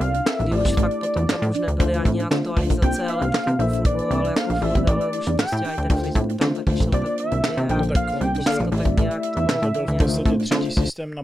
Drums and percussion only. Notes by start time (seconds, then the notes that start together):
0.01 closed hi-hat
0.14 closed hi-hat
0.26 snare, clap
0.40 closed hi-hat
0.52 open hi-hat
0.65 kick, closed hi-hat
0.77 kick, closed hi-hat
0.91 closed hi-hat
1.03 closed hi-hat
1.17 closed hi-hat
1.29 snare, clap
1.43 closed hi-hat
1.54 closed hi-hat
1.68 closed hi-hat
1.80 kick, closed hi-hat
1.94 closed hi-hat
2.05 kick, closed hi-hat
2.20 closed hi-hat
2.31 snare, clap
2.45 closed hi-hat
2.57 kick, open hi-hat
2.70 kick, closed hi-hat
2.82 kick, closed hi-hat
2.96 closed hi-hat
3.08 closed hi-hat
3.22 closed hi-hat
3.34 snare, clap
3.48 closed hi-hat
3.60 closed hi-hat
3.73 closed hi-hat
3.85 kick, closed hi-hat
3.99 closed hi-hat
4.11 closed hi-hat
4.24 closed hi-hat
4.36 snare, clap
4.50 closed hi-hat
4.62 open hi-hat
4.75 kick, closed hi-hat
4.87 kick, closed hi-hat
5.01 closed hi-hat
5.13 closed hi-hat
5.27 closed hi-hat
5.39 snare, clap
5.52 closed hi-hat
5.64 open hi-hat
5.78 closed hi-hat
5.90 kick, closed hi-hat
6.03 closed hi-hat
6.15 kick, closed hi-hat
6.29 closed hi-hat
6.41 snare, clap
6.55 closed hi-hat
6.67 kick, open hi-hat
6.80 kick, closed hi-hat
6.92 kick, closed hi-hat
7.06 closed hi-hat
7.18 closed hi-hat
7.31 closed hi-hat
7.44 snare, clap
7.57 closed hi-hat
7.69 closed hi-hat
7.83 closed hi-hat
7.95 kick, closed hi-hat
8.09 closed hi-hat
8.21 closed hi-hat
8.34 closed hi-hat
8.46 snare, clap
8.60 closed hi-hat
8.72 open hi-hat
8.85 kick, closed hi-hat
8.97 kick, closed hi-hat
9.11 closed hi-hat
9.23 closed hi-hat
9.37 closed hi-hat
9.49 snare, clap
9.62 closed hi-hat
9.74 closed hi-hat
9.88 closed hi-hat
10.00 kick, closed hi-hat
10.13 closed hi-hat
10.25 kick, closed hi-hat
10.40 closed hi-hat
10.51 snare, clap
10.65 closed hi-hat
10.77 kick, open hi-hat